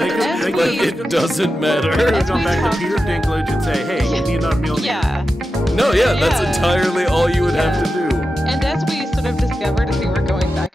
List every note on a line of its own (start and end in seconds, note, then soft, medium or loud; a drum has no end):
0.00 0.78 G3 medium
0.00 0.79 A#3 medium
0.00 0.13 C4 medium
0.00 0.79 C#4 medium
0.00 0.79 D#4 medium
0.00 0.79 A#4 medium
0.00 0.37 A#5 loud
0.28 muted clean electric guitar stroke soft
0.41 0.52 C#4 medium
0.54 0.64 D#4 medium
0.79 0.90 D#4 medium
0.92 muted clean electric guitar stroke soft
1.05 1.16 C#4 medium
1.18 muted clean electric guitar stroke soft
1.18 snare medium
1.30 1.41 C4 medium
1.42 1.67 G3 medium
1.42 1.69 A#3 medium
1.42 1.54 A#3 medium
1.42 1.68 C#4 medium
1.42 1.69 D#4 medium
1.42 1.68 A#4 medium
1.42 high tom medium
1.68 2.14 G3 medium
1.68 2.14 C4 medium
1.68 2.14 C#4 medium
1.68 2.14 E4 medium
1.68 2.14 A#4 medium
1.68 1.93 C#5 medium
1.68 muted clean electric guitar stroke soft
1.82 mid tom medium
1.94 2.05 C4 medium
1.94 2.23 E5 medium
1.94 floor tom medium
2.07 2.18 E4 medium
2.07 floor tom medium
2.20 2.40 F1 medium
2.20 3.10 G#3 medium
2.20 3.10 A#3 medium
2.20 3.11 D#4 medium
2.20 2.31 F4 medium
2.20 3.11 F4 medium
2.20 3.11 G#4 medium
2.20 2.60 G#5 medium
2.20 kick loud
2.20 closed hi-hat medium
2.46 2.66 F1 medium
2.46 muted clean electric guitar stroke soft
2.46 closed hi-hat medium
2.58 2.69 D#4 medium
2.58 3.00 A#5 loud
2.71 muted clean electric guitar stroke soft
2.71 snare loud
2.71 closed hi-hat medium
2.84 2.95 D#4 medium
2.97 3.17 G1 medium
2.97 3.08 C4 medium
2.97 3.25 G#5 loud
2.97 kick medium
2.97 closed hi-hat medium
3.23 3.43 G1 medium
3.23 3.64 G5 loud
3.23 kick medium
3.23 closed hi-hat medium
3.48 3.69 G#1 medium
3.48 3.99 A#3 medium
3.48 3.59 C4 medium
3.48 4.00 D#4 medium
3.48 3.99 F4 medium
3.48 4.00 G4 medium
3.48 4.00 G#4 medium
3.48 closed hi-hat medium
3.62 4.04 F5 medium
3.62 snare soft
3.74 muted clean electric guitar stroke soft
3.74 snare medium
3.74 closed hi-hat medium
3.99 4.20 A#1 medium
3.99 4.90 G#3 medium
3.99 4.90 A#3 medium
3.99 4.11 C#4 medium
3.99 4.90 C#4 medium
3.99 4.90 F4 medium
3.99 4.90 A#4 medium
3.99 4.52 C#5 medium
3.99 kick medium
3.99 closed hi-hat medium
4.13 4.24 C4 medium
4.25 4.45 A#1 medium
4.25 closed hi-hat medium
4.39 muted clean electric guitar stroke soft
4.39 snare soft
4.51 4.71 A#1 medium
4.51 4.62 C#4 medium
4.51 kick medium
4.51 closed hi-hat medium
4.64 4.75 D#4 medium
4.64 snare soft
4.77 snare loud
4.77 closed hi-hat medium
4.90 5.00 D#4 medium
5.03 5.33 C#2 medium
5.03 muted clean electric guitar stroke soft
5.03 kick medium
5.03 closed hi-hat medium
5.15 5.26 C#4 medium
5.28 muted clean electric guitar stroke soft
5.28 kick medium
5.28 closed hi-hat medium
5.41 5.52 C4 medium
5.41 snare soft
5.53 5.74 G#1 medium
5.53 6.21 G#3 medium
5.53 6.21 A#3 medium
5.53 5.65 A#3 medium
5.53 6.21 C#4 medium
5.53 6.21 F4 medium
5.53 6.21 A#4 medium
5.53 closed hi-hat medium
5.67 kick medium
5.67 snare soft
5.80 6.04 D#5 medium
5.80 muted clean electric guitar stroke soft
5.80 snare loud
5.80 closed hi-hat medium
5.93 kick medium
6.05 6.25 G1 medium
6.05 6.16 C4 medium
6.05 6.17 F5 medium
6.05 closed hi-hat medium
6.18 6.29 C#4 medium
6.30 6.51 F1 medium
6.30 7.20 G#3 medium
6.30 7.20 A#3 medium
6.30 7.21 D#4 medium
6.30 6.41 F4 medium
6.30 7.21 F4 medium
6.30 7.21 G#4 medium
6.30 6.67 G#5 loud
6.30 kick loud
6.30 closed hi-hat medium
6.45 snare soft
6.56 6.76 F1 medium
6.56 muted clean electric guitar stroke soft
6.56 closed hi-hat medium
6.67 6.80 D#4 medium
6.67 6.83 G5 loud
6.82 9.90 G5 loud
6.82 muted clean electric guitar stroke soft
6.82 snare loud
6.82 closed hi-hat medium
6.95 7.06 D#4 medium
7.08 7.28 G1 medium
7.08 7.19 C4 medium
7.08 kick medium
7.08 closed hi-hat medium
7.33 7.54 G1 medium
7.33 kick medium
7.33 closed hi-hat medium
7.47 snare soft
7.58 7.79 G#1 medium
7.58 8.08 A#3 medium
7.58 7.70 C4 medium
7.58 8.09 D#4 medium
7.58 8.10 F4 medium
7.58 8.10 G4 medium
7.58 8.11 G#4 medium
7.58 closed hi-hat medium
7.72 snare soft
7.85 muted clean electric guitar stroke soft
7.85 snare loud
7.85 closed hi-hat medium
8.09 8.31 D#2 medium
8.09 9.00 G3 medium
8.09 9.00 A#3 medium
8.09 9.00 C#4 medium
8.09 8.21 C#4 medium
8.09 9.00 D#4 medium
8.09 9.00 A#4 loud
8.09 kick loud
8.09 closed hi-hat medium
8.23 8.34 C4 medium
8.36 8.56 D#2 medium
8.36 closed hi-hat medium
8.49 muted clean electric guitar stroke soft
8.49 snare soft
8.61 8.72 C#4 medium
8.61 kick medium
8.61 closed hi-hat medium
8.74 8.85 D#3 medium
8.74 8.85 D#4 medium
8.87 snare loud
8.87 closed hi-hat medium
9.00 9.11 C#4 medium
9.13 9.33 D#2 medium
9.13 muted clean electric guitar stroke soft
9.13 kick medium
9.13 open hi-hat medium
9.26 9.37 A#3 medium
9.39 9.49 A#1 medium
9.39 muted clean electric guitar stroke soft
9.39 kick medium
9.39 closed hi-hat medium
9.51 9.62 C4 medium
9.51 snare soft
9.63 9.74 C2 medium
9.63 9.87 G3 medium
9.63 9.90 A#3 medium
9.63 9.88 C#4 medium
9.63 9.75 D#4 medium
9.63 9.90 D#4 medium
9.63 9.89 A#4 medium
9.63 closed hi-hat medium
9.77 9.87 C#2 medium
9.77 kick medium
9.89 10.00 C2 medium
9.89 10.34 G3 medium
9.89 10.35 C4 medium
9.89 10.35 C#4 medium
9.89 10.35 E4 medium
9.89 10.35 A#4 medium
9.89 muted clean electric guitar stroke soft
9.89 snare soft
10.03 10.13 A#1 medium
10.03 high tom medium
10.16 10.26 C2 medium
10.16 10.27 C4 medium
10.16 mid tom medium
10.28 10.38 C#2 medium
10.28 10.40 C4 medium
10.28 floor tom medium
10.40 10.66 D#2 medium
10.40 10.66 G3 medium
10.40 10.66 C#4 medium
10.40 10.66 D#4 medium
10.40 10.52 D#4 medium
10.40 10.66 F4 medium
10.40 10.66 C5 medium
10.40 kick loud
10.40 crash medium
10.55 snare soft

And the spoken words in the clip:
that. they could- as they we- like it doesn't They could matter. have gone back to Peter about- Dinklage and say, "Hey, Yeah. you need another Mjolnir." Yeah. No, yeah, that's entirely all you would have to do. And as we sort of discovered as we were going back